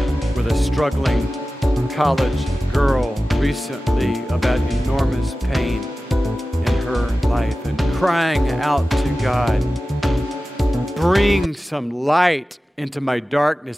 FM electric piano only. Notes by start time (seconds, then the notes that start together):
Already playing: C#4 D4 F#4 B4
0.50 C#4 D4 F#4 A4
1.06 C#4 D4 F#4 A4
1.63 C#4 D4 F#4 A4
2.18 C#4 D4 F#4 A4
2.74 A#3 D4 F4 A4
3.31 A#3 D4 F4 A4
3.87 A#3 D4 F4 A4
4.43 A#3 D4 F4 A4
4.99 C4 E4 G4 B4
5.55 C4 E4 G4 B4
6.11 C4 E4 G4 B4
6.67 C4 E4 G4 B4
7.23 C#4 D4 F#4 A4
7.79 C#4 D4 F#4 A4
8.35 C#4 D4 F#4 A4
8.91 C#4 D4 F#4 A4
9.47 C#4 D4 F#4 A4
10.03 C#4 D4 F#4 A4
10.59 C#4 D4 F#4 A4
11.15 C#4 D4 F#4 B4 A5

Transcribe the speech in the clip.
with a struggling college girl recently about enormous pain in her life and crying out to God, Bring some light into my darkness.